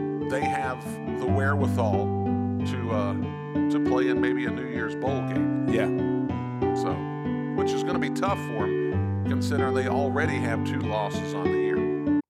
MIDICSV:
0, 0, Header, 1, 2, 480
1, 0, Start_track
1, 0, Key_signature, 1, "major"
1, 0, Tempo, 652174
1, 952, Time_signature, 3, 2, 24, 8
1, 1899, Tempo, 618557
1, 4779, Tempo, 657895
1, 7179, Tempo, 636943
1, 8139, Tempo, 609756
1, 9206, End_track
2, 0, Start_track
2, 0, Title_t, "Nylon-string guitar"
2, 0, Program_c, 0, 24
2, 0, Note_on_c, 0, 50, 58
2, 0, Note_on_c, 0, 57, 47
2, 0, Note_on_c, 0, 62, 46
2, 0, Note_on_c, 0, 67, 52
2, 152, Note_off_c, 0, 67, 0
2, 155, Note_on_c, 0, 69, 48
2, 309, Note_on_c, 0, 79, 73
2, 388, Note_off_c, 0, 62, 0
2, 440, Note_off_c, 0, 50, 0
2, 464, Note_off_c, 0, 57, 0
2, 466, Note_on_c, 0, 50, 58
2, 472, Note_off_c, 0, 79, 0
2, 477, Note_off_c, 0, 69, 0
2, 627, Note_on_c, 0, 57, 47
2, 776, Note_off_c, 0, 57, 0
2, 785, Note_on_c, 0, 57, 45
2, 795, Note_on_c, 0, 66, 62
2, 931, Note_off_c, 0, 57, 0
2, 935, Note_off_c, 0, 50, 0
2, 937, Note_off_c, 0, 66, 0
2, 938, Note_on_c, 0, 43, 73
2, 1178, Note_on_c, 0, 59, 62
2, 1420, Note_on_c, 0, 67, 83
2, 1653, Note_off_c, 0, 59, 0
2, 1662, Note_on_c, 0, 59, 68
2, 1802, Note_off_c, 0, 67, 0
2, 1911, Note_on_c, 0, 50, 67
2, 2148, Note_off_c, 0, 59, 0
2, 2157, Note_on_c, 0, 59, 67
2, 2346, Note_off_c, 0, 43, 0
2, 2387, Note_off_c, 0, 50, 0
2, 2392, Note_off_c, 0, 59, 0
2, 2397, Note_on_c, 0, 50, 78
2, 2652, Note_on_c, 0, 62, 72
2, 2892, Note_on_c, 0, 66, 93
2, 3116, Note_off_c, 0, 62, 0
2, 3125, Note_on_c, 0, 62, 74
2, 3266, Note_off_c, 0, 66, 0
2, 3365, Note_on_c, 0, 57, 74
2, 3578, Note_off_c, 0, 62, 0
2, 3588, Note_on_c, 0, 62, 80
2, 3797, Note_off_c, 0, 50, 0
2, 3823, Note_off_c, 0, 62, 0
2, 3826, Note_on_c, 0, 48, 96
2, 3829, Note_off_c, 0, 57, 0
2, 4054, Note_on_c, 0, 62, 83
2, 4304, Note_on_c, 0, 66, 107
2, 4530, Note_off_c, 0, 62, 0
2, 4539, Note_on_c, 0, 62, 80
2, 4685, Note_off_c, 0, 66, 0
2, 4753, Note_off_c, 0, 48, 0
2, 4779, Note_off_c, 0, 62, 0
2, 4780, Note_on_c, 0, 47, 92
2, 5015, Note_on_c, 0, 62, 71
2, 5017, Note_on_c, 0, 67, 99
2, 5222, Note_on_c, 0, 50, 76
2, 5224, Note_off_c, 0, 67, 0
2, 5225, Note_off_c, 0, 62, 0
2, 5231, Note_off_c, 0, 47, 0
2, 5478, Note_on_c, 0, 59, 64
2, 5719, Note_on_c, 0, 67, 78
2, 5961, Note_off_c, 0, 59, 0
2, 5969, Note_on_c, 0, 59, 59
2, 6116, Note_off_c, 0, 67, 0
2, 6179, Note_off_c, 0, 50, 0
2, 6216, Note_off_c, 0, 59, 0
2, 6226, Note_on_c, 0, 50, 78
2, 6454, Note_on_c, 0, 57, 58
2, 6461, Note_on_c, 0, 66, 80
2, 6673, Note_off_c, 0, 57, 0
2, 6677, Note_off_c, 0, 66, 0
2, 6691, Note_off_c, 0, 50, 0
2, 6696, Note_on_c, 0, 43, 81
2, 6940, Note_on_c, 0, 59, 69
2, 7181, Note_on_c, 0, 67, 93
2, 7412, Note_off_c, 0, 59, 0
2, 7421, Note_on_c, 0, 59, 69
2, 7565, Note_off_c, 0, 67, 0
2, 7672, Note_on_c, 0, 50, 72
2, 7890, Note_off_c, 0, 59, 0
2, 7899, Note_on_c, 0, 59, 76
2, 8106, Note_off_c, 0, 43, 0
2, 8114, Note_off_c, 0, 50, 0
2, 8123, Note_on_c, 0, 50, 90
2, 8139, Note_off_c, 0, 59, 0
2, 8362, Note_on_c, 0, 57, 75
2, 8609, Note_on_c, 0, 66, 104
2, 8846, Note_off_c, 0, 57, 0
2, 8855, Note_on_c, 0, 57, 83
2, 8997, Note_off_c, 0, 66, 0
2, 9092, Note_on_c, 0, 62, 78
2, 9206, Note_off_c, 0, 50, 0
2, 9206, Note_off_c, 0, 57, 0
2, 9206, Note_off_c, 0, 62, 0
2, 9206, End_track
0, 0, End_of_file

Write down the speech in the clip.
they have the wherewithal to uh, to play in maybe a New Year's bowl game. Yeah. So, which is going to be tough for them, considering they already have two losses on the year.